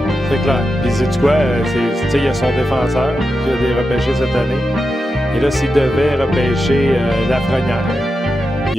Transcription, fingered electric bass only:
0.08 0.42 G1 loud
0.47 0.81 G1 loud
0.85 1.20 G1 loud
1.25 1.76 G1 loud
2.02 2.37 G1 loud
2.42 2.76 G1 loud
2.81 3.15 A#1 medium
3.20 3.54 C2 loud
3.59 3.93 C2 loud
3.98 4.32 C2 loud
4.37 4.88 C2 loud
5.15 5.49 C2 medium
5.53 5.87 C2 loud
5.93 6.27 F1 medium
6.32 6.65 G1 loud
6.70 7.04 G1 medium
7.09 7.43 G1 loud
7.48 7.99 G1 medium
8.26 8.60 G1 loud
8.65 8.74 G1 loud

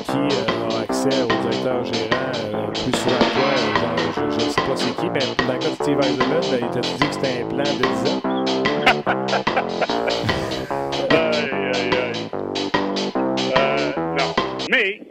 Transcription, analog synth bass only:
0.08 0.43 C2 loud
0.48 0.83 A#1 medium
0.89 1.24 C2 loud
1.30 1.65 C2 loud
1.70 2.05 F1 medium
2.12 2.47 G1 medium
2.54 2.88 A1 loud
2.94 3.29 A1 loud
3.36 3.70 D2 loud
3.76 4.10 E2 medium
4.17 4.51 D2 loud
4.58 4.92 F1 loud
4.98 5.33 A#1 loud
5.39 5.74 C2 medium
5.80 6.15 D2 medium
6.21 6.55 C2 medium
6.62 6.96 F1 loud
7.02 7.44 G1 medium
7.42 7.77 A1 medium
7.83 8.18 C2 loud
8.24 8.67 C2 loud
8.66 9.00 D2 medium
9.07 9.41 C2 loud
9.47 9.82 F1 loud
9.89 10.24 A#1 loud
10.29 10.64 C2 medium
10.70 11.05 C#2 loud
11.11 11.45 A#1 loud
11.52 11.94 G1 loud
11.92 12.27 A1 medium
12.33 12.68 G1 medium
12.75 13.09 G1 loud
13.15 13.50 C2 medium
13.56 13.91 D2 medium
13.97 14.31 E2 loud
14.38 14.67 C2 medium

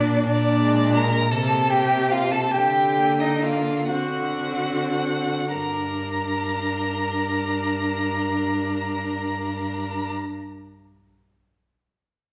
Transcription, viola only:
0.00 0.25 A#3 soft
0.61 1.30 G#3 medium
1.31 1.69 A#3 soft
1.70 2.52 A#3 soft
2.98 3.88 A#3 soft
3.90 4.39 C4 soft
4.40 5.51 C4 soft
5.53 10.11 D4 soft

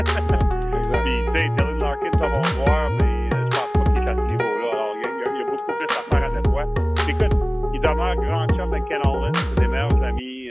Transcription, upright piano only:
0.08 0.28 G#4 medium
0.29 0.50 G#4 medium
0.50 0.71 F#4 medium
0.72 0.93 G#4 medium
0.94 1.25 A#4 loud
1.27 1.57 G#4 medium
1.58 1.79 A#4 medium
1.81 2.00 G#4 medium
2.02 2.22 G#4 medium
2.23 2.64 A#4 medium
2.67 2.98 A#4 loud
3.00 3.29 G#4 medium
3.31 3.52 A#4 medium
3.53 3.73 G#4 medium
3.74 3.95 G#4 medium
3.96 4.16 F#4 medium
4.18 4.38 G#4 medium
4.40 4.71 A#4 loud
4.72 5.02 G#4 medium
5.04 5.25 A#4 medium
5.26 5.46 G#4 medium
5.48 5.68 G#4 medium
5.69 6.09 A#4 medium
6.12 6.43 A#4 loud
6.45 6.75 G#4 medium
6.77 6.97 A#4 medium
6.98 7.19 G#4 medium
7.20 7.40 G#4 medium
7.41 7.62 F#4 medium
7.63 7.83 G#4 medium
7.85 8.16 A#4 loud
8.18 8.48 G#4 medium
8.49 8.70 A#4 medium
8.71 8.91 G#4 medium
8.92 9.13 G#4 medium
9.14 9.55 A#4 medium
9.57 9.88 A#4 loud
9.90 10.20 G#4 medium

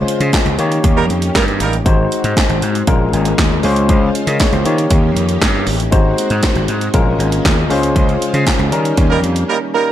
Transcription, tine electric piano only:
0.00 0.56 G#3 medium
0.00 0.56 C#4 medium
0.00 0.57 F4 medium
0.00 0.57 C5 medium
0.58 1.83 A#3 medium
0.58 1.83 D#4 medium
0.58 1.84 G4 medium
0.58 1.84 C#5 medium
1.85 2.85 G#3 medium
1.85 2.85 D#4 medium
1.85 2.86 F#4 medium
1.85 2.86 C5 medium
2.87 3.62 G#3 medium
2.87 3.62 C#4 medium
2.87 3.63 F4 medium
2.87 3.64 A#4 medium
3.63 4.63 G#3 medium
3.63 4.63 C#4 medium
3.63 4.14 F4 medium
3.63 4.14 C5 medium
4.27 4.40 A#4 medium
4.27 4.39 D#5 medium
4.40 4.52 G#4 medium
4.40 4.52 C#5 medium
4.53 4.77 F4 medium
4.53 4.77 C5 medium
4.65 5.90 A#3 medium
4.65 5.90 D#4 medium
4.65 5.90 G4 medium
4.65 5.90 C#5 medium
5.91 6.91 G#3 medium
5.91 6.92 D#4 medium
5.91 6.92 F#4 medium
5.91 6.92 C5 medium
6.94 7.68 G#3 medium
6.94 7.69 C#4 medium
6.94 7.70 F4 medium
6.94 7.71 A#4 medium
7.70 8.70 G#3 medium
7.70 8.70 C#4 medium
7.70 8.70 F4 medium
7.70 8.71 C5 medium
8.71 9.91 G3 medium
8.71 9.91 C#4 medium
8.71 9.91 D#4 medium
8.71 9.91 A#4 medium

